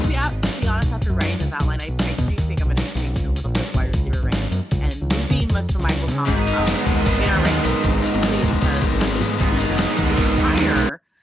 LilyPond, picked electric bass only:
\new Staff \with { instrumentName = "Picked electric bass" } { \clef bass \time 4/4 \key b \major \tempo 4 = 154 b,,8. gis,,8 r16 fis,8 b,,8 r16 fis,8. cis,16 r16 | b,,8 r16 b,,8. b,16 r16 dis,8 r16 b,,8 r16 b,,8 | cis,8. ais,,8 r16 gis,,8 cis,8 r16 gis,,8. fis,16 r16 | cis,8 r16 cis,8. cis16 r16 eis,8 r16 cis,8. cis8 |
gis,,8. eis,,8 r16 dis,8 gis,,8 r16 dis,8. b,,16 r16 | gis,,8 r16 gis,,8. gis,16 r16 cis,8 r16 gis,,8. gis,8 | gis,,8. eis,,8 r16 dis,8 gis,,8 r16 dis,8. b,,16 r16 | }